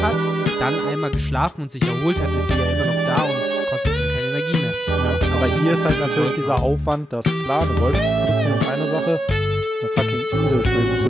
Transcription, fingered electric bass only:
0.12 E3
1.13 D2
1.82 E3
2.00 muted fingered electric bass stroke
2.16 E2
2.49 E2
2.84 E3
3.85 D2
4.54 E3
4.72 muted fingered electric bass stroke
4.87 E2
5.21 E2
5.56 E3
6.57 D2
7.26 E3
7.44 muted fingered electric bass stroke
7.60 E2
7.93 A1
8.28 A2
9.29 G1
9.98 A2
10.16 muted fingered electric bass stroke
10.32 A1
10.65 A1
11.00 A2

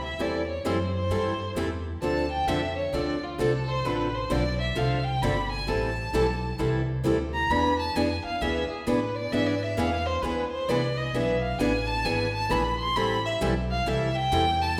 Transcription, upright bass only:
Already playing: D2
0.19 E2
0.64 F#2
1.10 G2
1.55 E2
2.01 D2
2.47 F2
2.93 D2
3.38 C2
3.85 A1
4.30 B1
4.76 C2
5.22 G1
5.68 A1
6.13 B1
6.59 C2
7.04 D2
7.49 E2
7.95 F2
8.24 muted upright bass stroke
8.41 D2
8.71 muted upright bass stroke
8.87 A2
9.32 G#2
9.77 E2
10.22 D2
10.68 C2
11.13 B1
11.59 A1
12.05 G#1
12.49 A#1
12.95 A1
13.41 B1
13.87 C2
14.32 E2

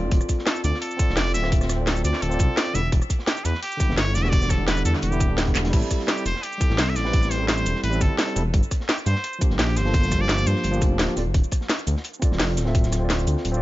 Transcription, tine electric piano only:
Already playing: C4 F4 A4 D5
0.97 C4 F4 A4
1.02 D5
1.42 C4 F4 A4 E5
1.76 C4 F4 A4
1.81 D5
2.29 C4 F4 A4
2.34 D5
2.73 D3 G3 B3 E4
3.77 D3 G3 B3
3.83 E4
4.23 D3 G3 B3 F#4
4.57 D3 G3 B3
4.62 E4
5.11 D3 G3 B3 E4
5.28 D3 G3 B3 D4
5.46 D3 G3 B3 E4
5.70 G3 C4 E4
5.76 A4
6.58 G3 C4 E4
6.63 A4
7.04 G3 C4 E4 B4
7.38 G3 C4 E4
7.43 A4
7.90 G3 C4 E4
7.95 A4
8.35 G3 C4 E4 A4
9.39 F3 A#3 D4
9.44 G4
9.84 F3 A#3 D4 A4
10.18 F3 A#3 D4
10.23 G4
10.71 F3 A#3 D4
10.76 G4
11.15 C4 F4 A4 D5
12.19 C4 F4 A4
12.25 D5
12.65 C4 F4 A4 E5
12.99 C4 F4 A4
13.04 D5
13.52 C4 F4 A4
13.57 D5

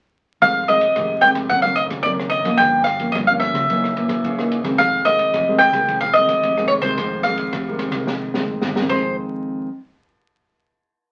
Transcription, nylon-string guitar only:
0.42 F2 D#3 G#3 C4
0.67 D#3 G#3 C4
0.96 C3 D#3 G#3 C4
1.23 D#3 G#3 C4
1.51 F#2 D#3 A3 C4
1.65 D#3 A3 C4
2.05 F#2 D#3 A3 C4
2.46 F3 A#3 C#4
2.60 G2
3.00 F3 A#3 C#4
3.15 G2
3.29 F3 A#3 C#4
3.69 F#2 E3 A#3 D#4
3.96 E3 A#3
4.24 C#3
4.39 E3 A#3 D#4
4.64 D#3 G#3 C4
4.79 F2
5.05 D#3 G#3 C4
5.34 C3
5.48 D#3 G#3 C4
5.74 D#3 G#3 C4
5.89 F2
6.16 D#3 G#3 C4
6.44 C3
6.59 D#3 G#3 C4
6.84 D#3 G#3 C4
6.99 F2
7.25 D#3 G#3 C4
7.54 C3
7.68 D#3 G#3 C4
7.93 D#3 G#3 C4
8.09 F2
8.35 D#3 G#3 C4
8.63 C3
8.78 D#3 G#3 C4
8.90 F2 D#3 G#3 C4

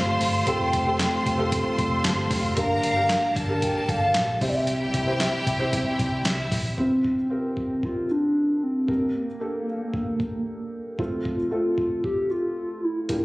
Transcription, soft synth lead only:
Already playing: F5
0.48 G5
2.59 F5
2.84 F5
3.37 A5
3.63 G5
3.90 F5
4.42 E5
4.49 D5
4.56 E5
6.79 C4
7.31 C4
7.85 F4
8.11 D4
8.63 C4
8.90 C4
9.15 A#3
10.99 F4
11.52 F4
12.04 G4
12.31 F4
12.84 E4
13.10 E4

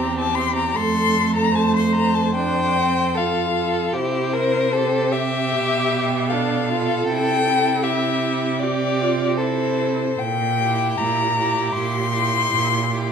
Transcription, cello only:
Already playing: E2
0.77 F2
3.95 C3
5.52 B2
7.07 C3
10.20 A#2
10.99 A#2
11.75 A#2
12.52 A#2

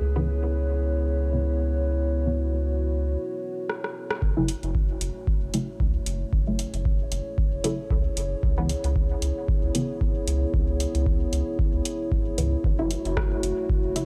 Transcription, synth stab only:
0.16 G#2 C#3 E3 B3
1.33 G#2 C#3 E3 B3
2.26 G#2 C#3 E3 B3
4.37 C#3 F#3 A3 E4
5.54 C#3 F#3 A3 E4
6.47 C#3 F#3 A3 E4
7.64 C#3 F#3 A3 E4
8.58 G#2 C#3 E3 B3
9.75 G#2 C#3 E3 B3
12.38 G#2 C#3 E3 B3
12.79 C#3 F#3 A3 E4
13.96 C#3 F#3 A3 E4

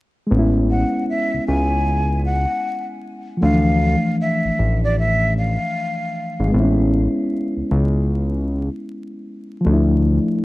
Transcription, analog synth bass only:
0.31 A1
1.34 C#2
1.48 C#2
3.43 D2
4.45 A1
4.59 A1
6.40 G#1
6.54 A1
7.57 C#2
7.71 C#2
9.66 D2

